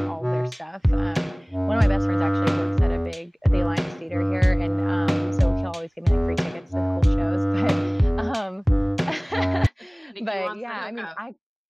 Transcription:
0.00 0.14 G2 loud
0.19 0.46 B2 loud
0.52 closed hi-hat medium
0.85 1.12 G2 medium
0.85 kick medium
1.16 snare loud
1.16 snare medium
1.16 closed hi-hat medium
1.49 1.76 F#2 medium
1.81 2.75 G2 loud
1.81 kick loud
1.81 closed hi-hat medium
2.47 snare loud
2.47 snare medium
2.47 closed hi-hat medium
2.78 3.06 E2 medium
2.78 kick medium
3.13 closed hi-hat medium
3.46 3.73 G2 medium
3.46 kick medium
3.77 snare loud
3.77 snare medium
3.77 closed hi-hat medium
4.10 4.37 G2 loud
4.42 5.36 G2 loud
4.42 kick loud
4.42 closed hi-hat medium
5.08 snare loud
5.08 snare medium
5.08 closed hi-hat medium
5.39 5.67 F#2 medium
5.39 kick medium
5.39 closed hi-hat medium
5.74 closed hi-hat medium
6.06 6.34 E2 loud
6.06 kick medium
6.06 closed hi-hat soft
6.37 snare loud
6.37 snare medium
6.37 closed hi-hat medium
6.71 6.98 F#2 loud
7.03 7.97 G2 loud
7.03 kick loud
7.03 closed hi-hat medium
7.69 snare loud
7.69 closed hi-hat medium
8.00 8.28 E2 medium
8.00 kick medium
8.35 closed hi-hat medium
8.67 8.94 G2 medium
8.67 kick medium
8.98 snare loud
8.98 snare medium
8.98 closed hi-hat medium
9.32 9.59 F#2 loud
9.63 kick loud

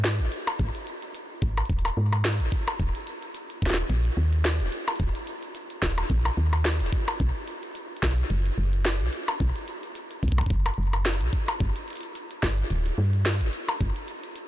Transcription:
0.00 0.21 G#2 medium
0.04 snare loud
0.04 closed hi-hat medium
0.20 0.28 G#1 loud
0.20 closed hi-hat soft
0.32 closed hi-hat medium
0.47 closed hi-hat soft
0.47 percussion blips medium
0.59 0.70 G#1 loud
0.59 kick loud
0.59 closed hi-hat medium
0.75 closed hi-hat soft
0.87 closed hi-hat medium
1.02 closed hi-hat soft
1.15 closed hi-hat medium
1.42 1.62 G#1 medium
1.42 kick loud
1.42 closed hi-hat medium
1.57 closed hi-hat soft
1.57 percussion blips medium
1.60 closed hi-hat soft
1.66 closed hi-hat soft
1.70 1.90 D#1 medium
1.70 kick loud
1.70 closed hi-hat soft
1.79 closed hi-hat medium
1.85 closed hi-hat soft
1.85 percussion blips medium
1.88 closed hi-hat medium
1.97 2.42 G#2 medium
2.13 closed hi-hat soft
2.13 percussion blips medium
2.25 snare loud
2.25 closed hi-hat medium
2.40 2.49 G#1 loud
2.40 closed hi-hat soft
2.52 kick loud
2.52 closed hi-hat medium
2.68 closed hi-hat soft
2.68 percussion blips medium
2.80 2.90 D#1 loud
2.80 kick loud
2.80 closed hi-hat medium
2.95 closed hi-hat soft
3.07 closed hi-hat medium
3.23 closed hi-hat soft
3.35 closed hi-hat medium
3.50 closed hi-hat soft
3.62 3.82 D#1 medium
3.62 kick loud
3.62 snare medium
3.62 closed hi-hat medium
3.70 snare medium
3.74 snare loud
3.74 closed hi-hat soft
3.90 4.10 A#1 medium
3.90 closed hi-hat medium
4.05 closed hi-hat soft
4.17 4.62 D#2 medium
4.33 closed hi-hat soft
4.45 snare loud
4.45 closed hi-hat medium
4.60 4.69 D#1 loud
4.60 closed hi-hat soft
4.72 closed hi-hat medium
4.88 closed hi-hat soft
4.88 percussion blips medium
4.91 closed hi-hat soft
4.96 closed hi-hat soft
5.00 5.11 D#1 loud
5.00 kick loud
5.00 closed hi-hat medium
5.15 closed hi-hat soft
5.27 closed hi-hat medium
5.43 closed hi-hat soft
5.55 closed hi-hat medium
5.70 closed hi-hat soft
5.82 6.03 D#1 medium
5.82 kick loud
5.82 snare loud
5.82 closed hi-hat medium
5.98 closed hi-hat soft
5.98 percussion blips medium
6.10 6.30 A#1 medium
6.10 kick loud
6.10 closed hi-hat medium
6.25 closed hi-hat soft
6.25 percussion blips medium
6.37 6.82 D#2 medium
6.53 closed hi-hat soft
6.53 percussion blips soft
6.65 snare loud
6.65 closed hi-hat medium
6.80 6.89 D#1 loud
6.80 closed hi-hat soft
6.86 closed hi-hat medium
6.93 kick loud
7.08 closed hi-hat soft
7.08 percussion blips medium
7.20 7.31 B1 loud
7.20 kick loud
7.20 closed hi-hat medium
7.48 closed hi-hat medium
7.63 closed hi-hat soft
7.75 closed hi-hat medium
7.97 closed hi-hat soft
8.03 8.23 B1 medium
8.03 kick loud
8.03 snare loud
8.03 closed hi-hat medium
8.18 closed hi-hat soft
8.30 8.50 F#1 medium
8.30 closed hi-hat medium
8.46 closed hi-hat soft
8.58 9.02 F#1 medium
8.73 closed hi-hat soft
8.85 snare loud
8.85 closed hi-hat medium
9.01 9.09 B1 loud
9.13 closed hi-hat medium
9.28 closed hi-hat soft
9.28 percussion blips medium
9.40 9.51 B1 loud
9.40 kick loud
9.40 closed hi-hat medium
9.56 closed hi-hat soft
9.68 closed hi-hat medium
9.83 closed hi-hat soft
9.95 closed hi-hat medium
10.11 closed hi-hat soft
10.23 10.43 B1 medium
10.23 kick soft
10.23 closed hi-hat medium
10.28 kick medium
10.32 kick medium
10.38 kick medium
10.38 closed hi-hat soft
10.38 percussion blips medium
10.41 kick medium
10.46 kick loud
10.50 10.71 F#1 medium
10.50 kick loud
10.50 closed hi-hat medium
10.66 closed hi-hat soft
10.66 percussion blips medium
10.74 closed hi-hat soft
10.78 11.22 F#1 medium
10.83 closed hi-hat soft
10.93 closed hi-hat soft
10.93 percussion blips soft
11.05 snare loud
11.05 closed hi-hat medium
11.21 11.29 B1 loud
11.21 closed hi-hat soft
11.33 kick loud
11.33 closed hi-hat medium
11.48 closed hi-hat soft
11.48 percussion blips medium
11.60 11.71 G1 loud
11.60 kick loud
11.76 closed hi-hat medium
11.88 closed hi-hat soft
11.90 closed hi-hat soft
11.93 closed hi-hat soft
11.96 closed hi-hat soft
11.96 closed hi-hat medium
12.01 closed hi-hat medium
12.03 closed hi-hat soft
12.15 closed hi-hat medium
12.31 closed hi-hat soft
12.43 12.63 G1 medium
12.43 kick loud
12.43 snare loud
12.43 closed hi-hat medium
12.70 12.91 D1 medium
12.70 closed hi-hat medium
12.86 closed hi-hat soft
12.98 13.42 G2 medium
13.13 closed hi-hat soft
13.26 snare loud
13.26 closed hi-hat medium
13.41 13.49 G1 loud
13.41 closed hi-hat soft
13.53 closed hi-hat medium
13.69 closed hi-hat soft
13.69 percussion blips medium
13.81 13.91 G1 loud
13.81 kick loud
13.81 closed hi-hat medium
13.96 closed hi-hat soft
14.08 closed hi-hat medium
14.24 closed hi-hat soft
14.36 closed hi-hat medium

